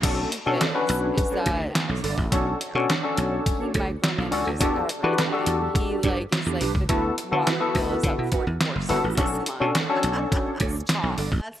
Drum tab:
CC |x---------------|----------------|----------------|----------------|
HH |x-x-x-x-x-x-x-o-|x-x-x-x-x-x-x-o-|x-x-x-x-x-x-x-o-|x-x-x-o-x-x-x-o-|
SD |----o-------o---|----o-------o---|----o-------o---|----o-------o---|
BD |o-------o-o----o|o-------o-o-----|o-------o-o----o|o-----o-o-o-----|

CC |----------------|
HH |x-x-x-x-x-x-x-o-|
SD |----o-------o---|
BD |o-------o-o----o|